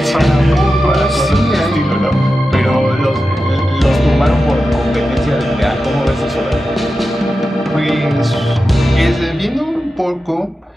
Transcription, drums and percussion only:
0.20 snare, ride
0.57 ride
0.94 snare, ride
1.32 kick, snare
1.53 snare
1.92 high tom
2.12 high tom
2.53 mid tom
2.74 mid tom
3.16 floor tom
3.37 floor tom
3.59 floor tom
3.81 kick, crash
4.26 kick, crash
4.50 crash
4.72 kick, crash
4.94 crash
5.17 kick, crash
5.41 crash
5.62 kick, crash
5.84 crash
6.07 kick, crash
6.30 crash
6.52 kick, crash
6.76 snare
6.99 snare
7.21 high tom
7.43 high tom
7.66 mid tom
7.89 mid tom
8.11 mid tom
8.33 mid tom
8.56 floor tom
8.69 kick, snare, crash

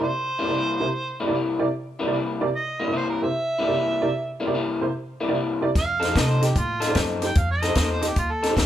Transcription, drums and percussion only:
5.75 kick, snare, closed hi-hat
6.02 snare, closed hi-hat
6.16 kick, snare, closed hi-hat
6.42 snare, closed hi-hat
6.56 kick, closed hi-hat
6.82 snare, closed hi-hat
6.95 kick, snare, closed hi-hat
7.22 snare, closed hi-hat
7.35 kick, closed hi-hat
7.62 snare, closed hi-hat
7.75 kick, snare, closed hi-hat
8.02 snare, closed hi-hat
8.16 kick, closed hi-hat
8.43 snare, closed hi-hat
8.57 kick, snare, closed hi-hat

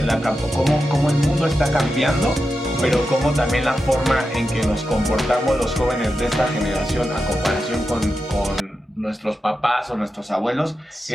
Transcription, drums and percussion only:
0.10 kick, closed hi-hat, cabasa
0.24 closed hi-hat, cabasa
0.38 open hi-hat
0.52 closed hi-hat, cabasa
0.67 snare, closed hi-hat, cabasa
0.81 closed hi-hat, cabasa
0.95 kick, open hi-hat
1.09 closed hi-hat, cabasa
1.23 kick, closed hi-hat, cabasa
1.37 closed hi-hat, cabasa
1.51 kick, open hi-hat
1.66 closed hi-hat, cabasa
1.80 snare, closed hi-hat, cabasa
1.94 closed hi-hat, cabasa
2.08 open hi-hat
2.22 closed hi-hat, cabasa
2.36 kick, closed hi-hat, cabasa
2.51 closed hi-hat, cabasa
2.65 open hi-hat
2.79 closed hi-hat, cabasa
2.93 snare, closed hi-hat, cabasa
3.07 closed hi-hat, cabasa
3.21 kick, open hi-hat
3.35 closed hi-hat, cabasa
3.50 kick, closed hi-hat, cabasa
3.64 closed hi-hat, cabasa
3.78 kick, open hi-hat
3.92 closed hi-hat, cabasa
4.06 snare, closed hi-hat, cabasa
4.20 closed hi-hat, cabasa
4.34 kick, open hi-hat
4.49 closed hi-hat, cabasa
4.63 kick, closed hi-hat, cabasa
4.77 closed hi-hat, cabasa
4.91 open hi-hat
5.05 closed hi-hat, cabasa
5.19 snare, clap, closed hi-hat, cabasa
5.34 closed hi-hat, cabasa
5.48 kick, open hi-hat
5.62 closed hi-hat, cabasa
5.76 kick, closed hi-hat, cabasa
5.90 closed hi-hat, cabasa
6.04 kick, open hi-hat
6.19 closed hi-hat, cabasa
6.33 snare, clap, closed hi-hat, cabasa
6.47 closed hi-hat, cabasa
6.61 open hi-hat
6.75 closed hi-hat, cabasa
6.89 kick, closed hi-hat, cabasa
7.03 closed hi-hat, cabasa
7.18 open hi-hat
7.32 closed hi-hat, cabasa
7.46 snare, clap, closed hi-hat, cabasa
7.60 closed hi-hat, cabasa
7.74 kick, open hi-hat
7.88 closed hi-hat, cabasa
8.02 kick, closed hi-hat, cabasa
8.17 closed hi-hat, cabasa
8.31 kick, open hi-hat
8.45 closed hi-hat, cabasa

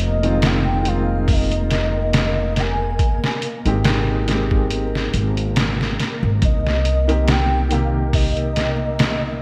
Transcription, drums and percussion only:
0.00 closed hi-hat
0.23 closed hi-hat
0.42 snare, closed hi-hat
0.85 closed hi-hat
1.28 kick, open hi-hat
1.51 closed hi-hat
1.71 snare, closed hi-hat
2.13 snare, closed hi-hat
2.56 snare, closed hi-hat
2.99 kick, closed hi-hat
3.24 snare
3.42 closed hi-hat
3.66 closed hi-hat
3.85 snare, closed hi-hat
4.28 snare, closed hi-hat
4.51 kick
4.70 closed hi-hat
4.95 snare
5.14 closed hi-hat
5.37 closed hi-hat
5.56 snare, closed hi-hat
5.81 snare
6.00 snare, closed hi-hat
6.42 kick, closed hi-hat
6.67 snare
6.85 closed hi-hat
7.09 closed hi-hat
7.28 snare, closed hi-hat
7.71 closed hi-hat
8.13 kick, open hi-hat
8.37 closed hi-hat
8.56 snare, closed hi-hat
8.99 snare, closed hi-hat

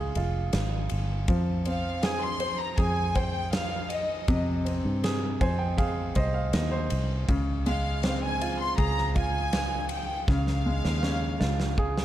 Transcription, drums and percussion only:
0.15 ride
0.53 snare, ride
0.89 ride
1.28 kick, ride
1.65 ride
2.03 snare, ride
2.40 ride
2.78 kick, ride
3.15 kick, ride
3.53 snare, ride
3.90 ride
4.28 kick, ride
4.66 ride
5.04 snare, ride
5.41 kick, ride
5.78 kick, ride
6.15 kick, ride
6.53 snare, ride
6.90 ride
7.29 kick, ride
7.66 ride
8.03 snare, ride
8.41 ride
8.78 kick, ride
8.98 snare
9.16 kick, ride
9.53 snare, ride
9.89 ride
10.28 kick, snare
10.47 snare
10.85 snare
11.03 snare
11.41 snare
11.60 snare
11.78 kick
11.97 snare

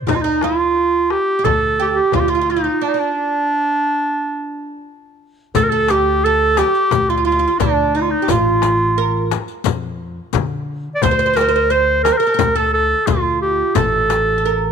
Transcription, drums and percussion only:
0.07 darbuka dum, frame drum
0.41 darbuka tek, frame drum
0.76 darbuka ka
1.10 darbuka tek
1.44 darbuka dum, frame drum
2.12 darbuka dum, frame drum
5.55 riq, darbuka dum, frame drum
5.88 riq, darbuka tek, frame drum
6.57 riq, darbuka tek, frame drum
6.75 riq
6.91 riq, darbuka dum, frame drum
7.09 darbuka ka
7.60 riq, frame drum, darbuka dum
8.28 riq, darbuka dum, frame drum
8.62 riq, darbuka tek, frame drum
9.31 riq, darbuka tek, frame drum
9.48 riq
9.64 riq, darbuka dum, frame drum
9.83 darbuka ka
10.33 riq, darbuka dum, frame drum
11.02 riq, darbuka dum, frame drum
11.36 riq, darbuka tek, frame drum
12.05 riq, darbuka tek, frame drum
12.23 riq
12.39 riq, frame drum, darbuka dum
13.07 riq, frame drum, darbuka dum
13.75 riq, frame drum, darbuka dum
14.10 riq, darbuka tek, frame drum
14.44 riq, darbuka ka

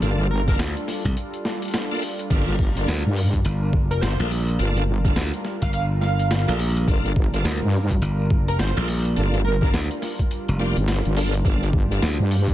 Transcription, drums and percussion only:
0.02 closed hi-hat
0.48 kick, closed hi-hat
0.59 snare, closed hi-hat
0.77 closed hi-hat
0.88 snare, open hi-hat
1.05 kick, closed hi-hat
1.17 closed hi-hat
1.34 closed hi-hat
1.45 snare
1.62 closed hi-hat
1.65 closed hi-hat
1.68 closed hi-hat
1.71 snare, closed hi-hat
1.74 closed hi-hat
1.91 closed hi-hat
1.94 closed hi-hat
1.97 closed hi-hat
1.99 closed hi-hat, open hi-hat
2.19 closed hi-hat
2.30 kick, closed hi-hat, crash
2.59 kick
2.77 closed hi-hat
2.88 snare, closed hi-hat
3.16 open hi-hat
3.33 kick, closed hi-hat
3.45 closed hi-hat
3.73 kick
3.91 closed hi-hat
4.02 snare, closed hi-hat
4.31 open hi-hat
4.48 closed hi-hat
4.59 closed hi-hat
4.77 closed hi-hat
5.05 kick, closed hi-hat
5.16 snare, closed hi-hat
5.34 closed hi-hat
5.45 snare
5.62 kick, closed hi-hat
5.73 closed hi-hat
6.02 snare
6.19 closed hi-hat
6.31 snare, closed hi-hat
6.48 closed hi-hat
6.59 open hi-hat
6.77 closed hi-hat
6.88 kick, closed hi-hat
7.06 closed hi-hat
7.16 kick
7.34 closed hi-hat
7.45 snare, closed hi-hat
7.74 open hi-hat
7.91 kick, closed hi-hat
8.02 closed hi-hat
8.30 kick
8.48 closed hi-hat
8.59 snare, closed hi-hat
8.88 open hi-hat
9.05 closed hi-hat
9.16 closed hi-hat
9.34 closed hi-hat
9.62 kick
9.74 snare, closed hi-hat
9.91 closed hi-hat
10.02 snare, open hi-hat
10.19 kick, closed hi-hat
10.31 closed hi-hat
10.59 snare
10.77 closed hi-hat
10.88 snare, closed hi-hat
11.05 closed hi-hat
11.17 open hi-hat
11.34 closed hi-hat
11.45 kick, closed hi-hat
11.63 closed hi-hat
11.73 kick
11.92 closed hi-hat
12.02 snare, closed hi-hat
12.31 open hi-hat
12.48 kick, closed hi-hat

